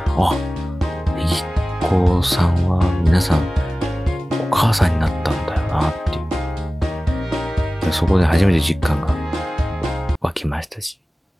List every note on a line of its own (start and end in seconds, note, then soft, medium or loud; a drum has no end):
0.00 0.53 C#4 medium
0.00 0.13 D#4 medium
0.00 0.54 D#4 medium
0.00 0.13 G4 medium
0.00 0.53 G4 loud
0.00 0.13 A#4 medium
0.00 0.14 C#5 medium
0.00 0.13 F5 medium
0.06 0.28 C#2 medium
0.06 0.20 F4 medium
0.06 kick medium
0.06 closed hi-hat medium
0.06 tambourine medium
0.19 closed hi-hat soft
0.30 0.53 C2 medium
0.30 0.79 C#4 medium
0.30 0.64 D#4 medium
0.30 0.64 G4 medium
0.30 0.64 A#4 medium
0.30 0.64 C#5 medium
0.30 0.64 D#5 medium
0.30 snare loud
0.30 closed hi-hat loud
0.30 tambourine loud
0.56 0.78 D2 medium
0.56 snare soft
0.56 closed hi-hat medium
0.56 tambourine medium
0.81 1.03 D#2 loud
0.81 1.53 D#3 medium
0.81 2.53 C4 medium
0.81 2.53 D#4 medium
0.81 0.98 D#4 loud
0.81 0.98 G4 medium
0.81 2.53 G#4 loud
0.81 0.98 G#4 medium
0.81 0.98 C5 loud
0.81 0.98 D#5 loud
0.81 kick loud
0.81 snare loud
0.81 closed hi-hat medium
0.81 tambourine medium
1.06 1.49 D#2 loud
1.06 1.21 C4 medium
1.06 1.23 D#4 medium
1.06 1.23 G4 medium
1.06 1.23 G#4 medium
1.06 1.23 C5 medium
1.06 1.23 D#5 medium
1.06 kick loud
1.06 closed hi-hat medium
1.06 tambourine medium
1.31 1.63 D#4 medium
1.31 1.63 G#4 medium
1.31 1.63 C5 medium
1.31 1.64 F5 medium
1.31 1.63 G5 medium
1.31 snare loud
1.31 closed hi-hat medium
1.31 tambourine medium
1.56 1.78 G#1 medium
1.56 1.71 D#4 medium
1.56 kick medium
1.56 closed hi-hat medium
1.56 tambourine medium
1.69 closed hi-hat soft
1.80 2.13 D#2 medium
1.80 2.13 D#4 medium
1.80 2.13 G#4 medium
1.80 2.13 C5 medium
1.80 2.13 F5 medium
1.80 2.13 G5 medium
1.80 snare loud
1.80 closed hi-hat medium
1.80 tambourine medium
2.06 2.21 C4 medium
2.06 kick medium
2.06 closed hi-hat medium
2.06 tambourine medium
2.18 2.29 C2 medium
2.30 2.53 C2 medium
2.30 2.63 D#4 medium
2.30 2.79 D#4 medium
2.30 2.63 G4 medium
2.30 2.63 G#4 medium
2.30 2.63 C5 medium
2.30 2.63 F5 medium
2.30 snare loud
2.30 closed hi-hat medium
2.30 tambourine loud
2.56 2.78 C2 medium
2.56 snare soft
2.56 closed hi-hat medium
2.56 tambourine medium
2.80 3.03 C#2 loud
2.80 3.52 C#3 medium
2.80 2.97 C#4 loud
2.80 2.95 C#4 medium
2.80 4.53 C#4 medium
2.80 2.97 F4 medium
2.80 4.53 F4 medium
2.80 2.97 G#4 loud
2.80 4.53 A#4 loud
2.80 2.97 C5 medium
2.80 2.97 C#5 loud
2.80 kick loud
2.80 snare loud
2.80 closed hi-hat medium
2.80 tambourine medium
3.05 3.49 G#1 medium
3.05 3.20 C4 loud
3.05 3.22 C#4 medium
3.05 3.22 F4 medium
3.05 3.22 G#4 medium
3.05 3.22 C5 medium
3.05 3.22 D#5 medium
3.05 kick medium
3.05 closed hi-hat medium
3.05 tambourine medium
3.30 3.63 C#4 medium
3.30 3.46 C#4 medium
3.30 3.63 F4 medium
3.30 3.63 G#4 medium
3.30 3.63 C5 medium
3.30 3.63 D#5 loud
3.30 snare loud
3.30 closed hi-hat medium
3.30 tambourine loud
3.56 3.78 C2 medium
3.56 3.71 D#4 medium
3.56 kick medium
3.56 closed hi-hat medium
3.56 tambourine medium
3.70 closed hi-hat soft
3.80 4.03 G#1 loud
3.80 4.13 C#4 medium
3.80 4.13 F4 medium
3.80 4.13 G#4 medium
3.80 4.14 C5 medium
3.80 4.13 C#5 medium
3.80 snare loud
3.80 closed hi-hat loud
3.80 tambourine medium
4.06 4.28 C#3 loud
4.06 4.21 F4 medium
4.06 kick medium
4.06 closed hi-hat medium
4.06 tambourine medium
4.19 closed hi-hat medium
4.30 4.52 C3 medium
4.30 4.63 C#4 medium
4.30 4.78 C#4 medium
4.30 4.63 F4 medium
4.30 4.63 G#4 medium
4.30 4.64 C5 medium
4.30 4.63 D#5 medium
4.30 snare loud
4.30 closed hi-hat medium
4.30 tambourine medium
4.56 4.77 G1 medium
4.56 snare soft
4.56 closed hi-hat medium
4.56 tambourine medium
4.81 5.03 G#1 loud
4.81 5.52 G#2 medium
4.81 6.53 C4 medium
4.81 4.97 D#4 loud
4.81 6.53 D#4 medium
4.81 4.97 G4 loud
4.81 6.53 G#4 loud
4.81 4.97 G#4 medium
4.81 4.97 C5 medium
4.81 4.97 D#5 loud
4.81 kick loud
4.81 snare loud
4.81 closed hi-hat medium
4.81 tambourine medium
5.05 5.49 D#2 loud
5.05 5.20 C4 medium
5.05 5.22 D#4 medium
5.05 5.22 G4 medium
5.05 5.22 G#4 medium
5.05 5.22 C5 medium
5.05 5.22 F5 medium
5.05 kick medium
5.05 closed hi-hat medium
5.05 tambourine medium
5.30 5.63 D#4 medium
5.30 5.63 G#4 medium
5.30 5.63 C5 medium
5.30 5.63 D#5 loud
5.30 5.63 G5 medium
5.30 snare loud
5.30 closed hi-hat loud
5.30 tambourine loud
5.56 5.78 G#1 medium
5.56 5.70 D#4 medium
5.56 kick medium
5.56 closed hi-hat medium
5.56 tambourine medium
5.69 closed hi-hat medium
5.80 6.13 D#4 loud
5.80 6.13 G#4 medium
5.80 6.14 C5 medium
5.80 6.14 D#5 loud
5.80 6.13 G5 medium
5.80 snare loud
5.80 closed hi-hat loud
5.80 tambourine medium
5.95 muted picked electric bass stroke soft
6.06 6.28 D#2 loud
6.06 6.21 F4 medium
6.06 kick medium
6.06 closed hi-hat medium
6.06 tambourine medium
6.31 6.54 C2 loud
6.31 6.64 D#4 medium
6.31 6.79 D#4 medium
6.31 6.64 G4 medium
6.31 6.64 G#4 medium
6.31 6.64 C5 medium
6.31 6.64 F5 loud
6.31 snare loud
6.31 closed hi-hat loud
6.31 tambourine loud
6.57 6.79 D2 medium
6.57 closed hi-hat medium
6.57 tambourine medium
6.81 7.04 D#2 loud
6.81 7.53 D#3 medium
6.81 6.98 D#4 loud
6.81 8.54 D#4 loud
6.81 6.97 D#4 medium
6.81 6.98 G4 loud
6.81 8.54 G4 loud
6.81 6.98 A#4 medium
6.81 8.55 A#4 loud
6.81 6.98 C#5 medium
6.81 6.98 D#5 loud
6.81 kick loud
6.81 snare loud
6.81 closed hi-hat medium
6.81 tambourine medium
7.06 7.50 A#1 medium
7.06 7.21 C4 loud
7.06 7.23 D#4 medium
7.06 7.23 G4 medium
7.06 7.23 A#4 medium
7.06 7.23 C#5 medium
7.06 7.23 D#5 medium
7.06 kick loud
7.06 closed hi-hat medium
7.06 tambourine medium
7.31 7.46 C#4 medium
7.31 7.64 D#4 medium
7.31 7.64 G4 medium
7.31 7.64 A#4 medium
7.31 7.64 C#5 medium
7.31 7.64 D#5 loud
7.31 snare loud
7.31 closed hi-hat medium
7.31 tambourine loud
7.57 7.79 G1 medium
7.57 7.71 D#4 medium
7.57 kick medium
7.57 closed hi-hat medium
7.57 tambourine medium
7.81 8.15 D#2 loud
7.81 8.14 D#4 medium
7.81 8.14 G4 medium
7.81 8.15 A#4 medium
7.81 8.14 C#5 medium
7.81 8.15 D#5 loud
7.81 snare loud
7.81 closed hi-hat loud
7.81 tambourine medium
8.08 8.22 F4 medium
8.08 kick medium
8.08 closed hi-hat medium
8.08 tambourine medium
8.21 8.31 C#2 medium
8.21 closed hi-hat soft
8.32 8.55 C#2 medium
8.32 8.81 C#4 medium
8.32 8.65 D#4 medium
8.32 8.65 G4 medium
8.32 8.65 A#4 medium
8.32 8.65 C#5 medium
8.32 8.65 F5 medium
8.32 snare loud
8.32 closed hi-hat medium
8.32 tambourine medium
8.57 8.79 D2 medium
8.57 snare soft
8.57 closed hi-hat medium
8.57 tambourine medium
8.82 9.05 D#2 loud
8.82 9.55 D#3 medium
8.82 10.15 C4 loud
8.82 8.99 D#4 loud
8.82 10.15 D#4 medium
8.82 8.99 G4 loud
8.82 8.99 G#4 medium
8.82 10.15 G#4 loud
8.82 8.99 C5 medium
8.82 8.99 D#5 loud
8.82 kick loud
8.82 snare loud
8.82 closed hi-hat medium
8.82 tambourine medium
9.07 9.41 D#2 loud
9.07 9.23 C4 medium
9.07 9.24 D#4 medium
9.07 9.25 G4 medium
9.07 9.24 G#4 medium
9.07 9.25 C5 medium
9.07 9.25 D#5 medium
9.07 kick medium
9.07 closed hi-hat medium
9.07 tambourine medium
9.33 9.66 D#4 medium
9.33 9.66 G#4 medium
9.33 9.67 C5 medium
9.33 9.67 F5 loud
9.33 9.66 G5 medium
9.33 snare loud
9.33 closed hi-hat medium
9.33 tambourine loud
9.58 9.69 G#1 medium
9.58 9.73 D#4 medium
9.58 kick medium
9.58 closed hi-hat medium
9.58 tambourine medium
9.71 9.82 D#2 medium
9.83 10.15 C2 loud
9.83 10.15 D#4 medium
9.83 10.15 G#4 medium
9.83 10.15 C5 medium
9.83 10.15 F5 loud
9.83 10.15 G5 medium
9.83 snare loud
9.83 closed hi-hat medium
9.83 tambourine medium
10.09 10.15 F4 medium
10.09 kick medium
10.09 closed hi-hat medium
10.09 tambourine medium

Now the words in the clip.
あ、ネギっ子さんは皆さんお母さんになったんだよなっていう。でそこで初めて実感が湧きましたし。